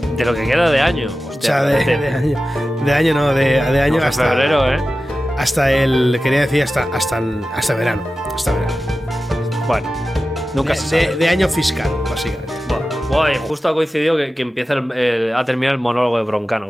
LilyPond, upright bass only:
\new Staff \with { instrumentName = "Upright bass" } { \clef bass \time 4/4 \key ees \mixolydian \tempo 4 = 142 ees,8. bes,,4.~ bes,,16 ees,8 r4 | \key bes \major bes,,8. bes,,8 bes,,8. bes,8. bes,,8. bes,,8 | g,,8. g,,8 g,,8. g,8. g,,8. b,,8 | c,8. c,8 c,8. c8. c,8. c,8 |
f,8. f,8 f,8. f8. f,8. c,8 | bes,,8. bes,,8 bes,,8. bes,8. bes,,8. bes,,8 | ees,8. ees,8 ees,8. ees8. ees,8. ees,8 | c,8. c,8 c,8. c8. c,8. c,8 | }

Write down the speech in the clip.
De lo que queda de año. O sea, de, año, de año no, de, de año Vamos hasta, febrero, ¿eh? hasta el, quería decir, hasta, hasta, el, hasta verano. Hasta verano. Bueno, nunca De, se sabe. de- de año fiscal, básicamente. Y justo ha coincidido que, que empieza el, el- a terminar el monólogo de Broncano,